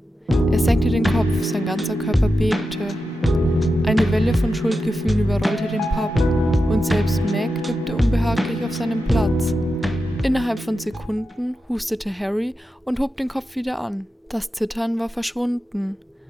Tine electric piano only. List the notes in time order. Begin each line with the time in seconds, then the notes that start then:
0.29 E3 B3 D#4 F#4
0.34 G#4
3.23 D#3 E3 B3 F#4
3.28 G#4
5.46 E5
5.79 G#5
6.15 E3 B3 D#4 F#4
6.20 B4
9.11 E3 B3 D#4 F#4
9.16 B4
10.95 G#5
11.17 F#5
11.30 F#5
11.54 E5 G#5
11.63 D#5 E5
11.89 B4